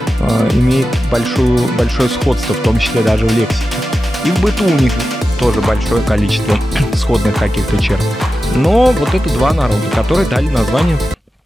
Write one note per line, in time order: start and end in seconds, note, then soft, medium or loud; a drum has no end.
0.00 5.17 D3 medium
0.00 5.17 F3 medium
0.00 5.17 B3 medium
0.00 5.17 F4 medium
0.07 0.14 B3 medium
0.07 0.36 D5 medium
0.07 0.36 F5 medium
0.07 kick loud
0.07 snare medium
0.07 closed hi-hat medium
0.07 tambourine soft
0.18 0.25 D4 medium
0.18 closed hi-hat medium
0.29 0.38 B3 medium
0.29 open hi-hat loud
0.29 tambourine medium
0.38 0.50 B3 loud
0.38 0.77 B4 medium
0.38 0.77 D5 medium
0.38 closed hi-hat medium
0.38 tambourine soft
0.50 0.60 D4 medium
0.50 kick loud
0.50 snare medium
0.50 closed hi-hat medium
0.50 tambourine medium
0.61 0.68 B3 medium
0.61 open hi-hat medium
0.61 tambourine soft
0.71 0.79 B2 loud
0.71 open hi-hat loud
0.71 tambourine medium
0.82 0.91 B3 medium
0.82 0.91 A4 medium
0.82 0.91 B4 medium
0.82 closed hi-hat medium
0.82 tambourine soft
0.93 1.00 B3 medium
0.93 1.21 D5 medium
0.93 1.21 F5 loud
0.93 kick loud
0.93 snare medium
0.93 closed hi-hat medium
0.93 tambourine medium
1.03 1.11 D4 medium
1.03 closed hi-hat medium
1.03 tambourine soft
1.14 1.24 B3 medium
1.14 open hi-hat loud
1.14 tambourine medium
1.25 1.35 B3 loud
1.25 1.63 B4 medium
1.25 1.63 D5 loud
1.25 closed hi-hat soft
1.25 tambourine soft
1.35 1.46 D4 medium
1.35 kick loud
1.35 snare medium
1.35 closed hi-hat medium
1.35 tambourine soft
1.46 1.54 B3 medium
1.46 closed hi-hat medium
1.57 1.64 B2 loud
1.57 open hi-hat loud
1.57 tambourine medium
1.67 1.77 B3 medium
1.67 1.77 A4 medium
1.67 1.77 B4 medium
1.67 closed hi-hat medium
1.67 tambourine soft
1.79 1.86 B3 medium
1.79 2.07 D5 medium
1.79 2.07 F5 loud
1.79 kick loud
1.79 snare medium
1.79 closed hi-hat medium
1.79 tambourine medium
1.89 1.96 D4 medium
1.89 closed hi-hat medium
2.00 2.09 B3 medium
2.00 snare medium
2.00 open hi-hat loud
2.00 tambourine medium
2.11 2.20 B3 loud
2.11 2.20 B4 medium
2.11 2.20 D5 medium
2.11 closed hi-hat medium
2.11 tambourine soft
2.21 2.29 B3 medium
2.21 2.50 F5 loud
2.21 kick loud
2.21 snare medium
2.21 closed hi-hat medium
2.21 tambourine soft
2.32 2.39 D4 medium
2.32 closed hi-hat soft
2.32 tambourine soft
2.43 2.52 B3 medium
2.43 snare medium
2.43 open hi-hat loud
2.43 tambourine medium
2.54 2.63 B3 loud
2.54 2.63 B4 medium
2.54 2.63 D5 medium
2.54 closed hi-hat medium
2.64 2.71 B3 medium
2.64 2.93 D5 medium
2.64 2.93 F5 loud
2.64 kick loud
2.64 snare medium
2.64 closed hi-hat medium
2.64 tambourine soft
2.75 2.82 D4 medium
2.75 closed hi-hat medium
2.75 tambourine soft
2.85 2.95 B3 medium
2.85 snare medium
2.85 open hi-hat loud
2.85 tambourine medium
2.96 3.05 B3 loud
2.96 3.05 B4 medium
2.96 3.06 D5 loud
2.96 open hi-hat medium
2.96 tambourine soft
3.07 3.36 D5 medium
3.07 3.36 F5 loud
3.07 kick loud
3.07 snare medium
3.07 closed hi-hat medium
3.07 tambourine medium
3.18 3.25 D4 medium
3.18 closed hi-hat medium
3.29 3.38 B3 medium
3.29 snare medium
3.29 open hi-hat loud
3.29 tambourine medium
3.39 3.48 B3 loud
3.39 3.48 B4 medium
3.39 3.48 D5 medium
3.39 closed hi-hat medium
3.39 tambourine soft
3.50 3.57 B3 medium
3.50 3.70 D5 medium
3.50 3.70 F5 loud
3.50 kick loud
3.50 snare medium
3.50 closed hi-hat medium
3.50 tambourine medium
3.61 3.68 D4 medium
3.61 snare medium
3.61 closed hi-hat medium
3.61 tambourine soft
3.71 3.79 B3 medium
3.71 3.91 D5 medium
3.71 3.91 F5 loud
3.71 snare medium
3.71 open hi-hat loud
3.71 tambourine medium
3.82 3.89 D4 medium
3.82 snare medium
3.82 closed hi-hat medium
3.82 tambourine soft
3.93 4.00 B3 medium
3.93 4.13 D5 medium
3.93 4.13 F5 loud
3.93 kick loud
3.93 snare medium
3.93 closed hi-hat medium
3.93 tambourine medium
4.04 4.11 D4 medium
4.04 snare medium
4.04 open hi-hat medium
4.04 tambourine soft
4.14 4.21 B3 medium
4.14 4.34 D5 medium
4.14 4.34 F5 loud
4.14 snare loud
4.14 open hi-hat loud
4.14 tambourine loud
4.25 4.32 D4 medium
4.25 snare medium
4.25 closed hi-hat medium
4.25 tambourine soft
4.35 4.43 B3 medium
4.35 4.55 D5 medium
4.35 4.55 F5 loud
4.35 kick loud
4.35 snare loud
4.35 closed hi-hat medium
4.35 tambourine medium
4.35 swell medium
4.46 4.54 D4 medium
4.46 snare medium
4.46 closed hi-hat medium
4.46 tambourine soft
4.57 4.64 B3 medium
4.57 4.77 D5 medium
4.57 4.77 F5 loud
4.57 snare loud
4.57 open hi-hat loud
4.57 tambourine medium
4.68 4.75 D4 medium
4.68 snare medium
4.68 closed hi-hat medium
4.68 tambourine soft
4.78 4.86 B3 medium
4.78 4.98 D5 medium
4.78 kick loud
4.78 snare loud
4.78 closed hi-hat medium
4.78 tambourine medium
4.89 4.96 D4 medium
4.89 snare medium
4.89 closed hi-hat medium
4.99 5.07 B3 medium
4.99 5.20 D5 medium
4.99 5.20 F5 loud
4.99 snare loud
4.99 open hi-hat loud
4.99 tambourine medium
5.10 5.18 D4 medium
5.10 snare loud
5.10 closed hi-hat medium
5.10 tambourine soft
5.21 11.14 C3 medium
5.21 11.14 G3 medium
5.21 11.14 A3 medium
5.21 5.32 A3 medium
5.21 11.14 E4 loud
5.21 5.50 A4 medium
5.21 5.50 C5 loud
5.21 kick loud
5.21 closed hi-hat loud
5.21 crash loud
5.21 tambourine medium
5.21 impact medium
5.32 5.39 A4 medium
5.32 closed hi-hat medium
5.42 5.57 A1 loud
5.42 5.50 A4 medium
5.42 open hi-hat loud
5.42 tambourine loud
5.53 5.91 C4 medium
5.53 5.64 E4 loud
5.53 5.91 A4 loud
5.53 cross-stick medium
5.53 closed hi-hat medium
5.53 tambourine soft
5.64 5.71 A3 medium
5.64 kick loud
5.64 clap loud
5.64 closed hi-hat loud
5.64 tambourine soft
5.75 5.79 A3 medium
5.75 closed hi-hat medium
5.86 5.93 A1 medium
5.86 5.93 A4 loud
5.86 open hi-hat loud
5.86 tambourine medium
5.96 6.11 A1 medium
5.96 6.04 A3 medium
5.96 6.15 E4 medium
5.96 6.15 G4 medium
5.96 closed hi-hat medium
5.96 tambourine soft
6.07 6.17 A2 loud
6.07 kick loud
6.07 closed hi-hat loud
6.07 tambourine medium
6.18 6.56 C4 medium
6.18 6.56 A4 loud
6.18 6.22 A4 medium
6.18 cross-stick medium
6.18 closed hi-hat medium
6.18 tambourine soft
6.29 6.43 A2 loud
6.29 6.36 A4 medium
6.29 open hi-hat loud
6.29 tambourine medium
6.39 6.50 E4 loud
6.39 open hi-hat medium
6.39 tambourine soft
6.50 6.57 A3 medium
6.50 kick loud
6.50 clap loud
6.50 closed hi-hat medium
6.50 tambourine medium
6.61 6.89 E4 medium
6.61 6.89 G4 loud
6.61 6.71 A4 medium
6.61 closed hi-hat medium
6.61 tambourine soft
6.71 6.86 G1 loud
6.71 6.76 A3 medium
6.71 open hi-hat loud
6.71 tambourine medium
6.82 6.89 A3 medium
6.82 closed hi-hat medium
6.82 tambourine soft
6.93 7.03 A3 medium
6.93 7.21 C5 medium
6.93 7.21 E5 loud
6.93 kick loud
6.93 closed hi-hat medium
6.93 tambourine soft
7.04 7.11 A4 medium
7.04 closed hi-hat medium
7.14 7.28 A1 loud
7.14 7.21 A4 medium
7.14 open hi-hat loud
7.14 tambourine medium
7.25 7.35 E4 loud
7.25 7.63 A4 medium
7.25 7.63 C5 medium
7.25 cross-stick medium
7.25 closed hi-hat medium
7.25 tambourine soft
7.36 7.43 A3 medium
7.36 kick loud
7.36 clap loud
7.36 closed hi-hat loud
7.36 tambourine medium
7.46 7.51 A3 medium
7.46 open hi-hat medium
7.57 7.64 A1 medium
7.57 7.64 A4 loud
7.57 open hi-hat loud
7.57 tambourine medium
7.68 7.82 A1 medium
7.68 7.75 A3 medium
7.68 7.87 G4 medium
7.68 7.87 B4 medium
7.68 closed hi-hat medium
7.68 tambourine soft
7.79 7.89 A2 loud
7.79 kick loud
7.79 closed hi-hat loud
7.79 tambourine medium
7.89 8.27 A4 medium
7.89 7.94 A4 medium
7.89 8.27 C5 loud
7.89 cross-stick medium
7.89 clap soft
7.89 closed hi-hat medium
7.89 tambourine soft
8.00 8.14 A2 loud
8.00 8.07 A4 medium
8.00 open hi-hat loud
8.00 tambourine medium
8.11 8.21 E4 loud
8.11 closed hi-hat medium
8.11 tambourine soft
8.21 8.29 A3 medium
8.21 kick loud
8.21 clap loud
8.21 closed hi-hat medium
8.21 tambourine medium
8.32 8.61 G4 medium
8.32 8.42 A4 medium
8.32 8.61 B4 loud
8.32 closed hi-hat medium
8.32 tambourine soft
8.42 8.57 G1 loud
8.42 8.47 A3 medium
8.42 open hi-hat loud
8.42 tambourine loud
8.54 8.61 A3 medium
8.54 closed hi-hat medium
8.54 tambourine soft
8.64 8.75 A3 medium
8.64 8.93 E5 medium
8.64 8.93 G5 loud
8.64 kick loud
8.64 closed hi-hat medium
8.64 tambourine medium
8.75 8.82 A4 medium
8.75 closed hi-hat medium
8.86 9.00 A1 loud
8.86 8.93 A4 medium
8.86 open hi-hat loud
8.86 tambourine medium
8.96 9.07 E4 loud
8.96 9.34 C5 medium
8.96 9.34 E5 loud
8.96 cross-stick medium
8.96 closed hi-hat medium
8.96 tambourine soft
9.07 9.14 A3 medium
9.07 kick loud
9.07 clap loud
9.07 closed hi-hat medium
9.07 tambourine medium
9.18 9.22 A3 medium
9.18 closed hi-hat soft
9.28 9.36 A1 medium
9.28 9.36 A4 loud
9.28 open hi-hat loud
9.28 tambourine loud
9.39 9.53 A1 medium
9.39 9.46 A3 medium
9.39 9.58 B4 medium
9.39 9.58 D5 medium
9.39 closed hi-hat medium
9.39 tambourine soft
9.50 9.60 A2 loud
9.50 kick loud
9.50 closed hi-hat medium
9.50 tambourine medium
9.61 9.65 A4 medium
9.61 9.99 C5 medium
9.61 9.99 E5 loud
9.61 cross-stick medium
9.61 closed hi-hat medium
9.61 tambourine soft
9.71 9.86 A2 loud
9.71 9.79 A4 medium
9.71 open hi-hat loud
9.71 tambourine loud
9.82 9.92 E4 loud
9.82 open hi-hat medium
9.82 tambourine soft
9.93 10.00 A3 medium
9.93 kick loud
9.93 clap loud
9.93 closed hi-hat medium
9.93 tambourine medium
10.04 10.14 A4 medium
10.04 10.32 B4 medium
10.04 10.32 D5 loud
10.04 closed hi-hat medium
10.04 tambourine soft
10.14 10.28 G1 loud
10.14 10.19 A3 medium
10.14 open hi-hat loud
10.14 tambourine loud
10.25 10.32 A3 medium
10.25 closed hi-hat medium
10.36 10.46 A3 medium
10.36 10.64 C5 medium
10.36 10.64 A5 loud
10.36 kick loud
10.36 closed hi-hat medium
10.36 tambourine medium
10.46 10.54 A4 medium
10.46 closed hi-hat medium
10.56 10.71 A1 loud
10.56 10.64 A4 medium
10.56 open hi-hat loud
10.56 tambourine loud
10.68 10.78 E4 loud
10.68 11.06 C5 medium
10.68 11.06 E5 loud
10.68 cross-stick medium
10.68 closed hi-hat medium
10.79 10.86 A3 medium
10.79 kick loud
10.79 clap loud
10.79 closed hi-hat medium
10.79 tambourine medium
10.89 10.94 A3 medium
10.89 open hi-hat medium
10.89 tambourine soft
11.00 11.07 A1 medium
11.00 11.07 A4 loud
11.00 open hi-hat loud
11.00 tambourine loud
11.11 11.14 A1 medium
11.11 11.14 A3 medium
11.11 11.14 C5 medium
11.11 11.14 E5 medium
11.11 closed hi-hat medium
11.11 tambourine soft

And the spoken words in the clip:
э, имеет большую, большое сходство, в том числе даже в лексике. И в быту у них тоже большое количество сходных каких-то черт. Но вот это два народа, которые дали название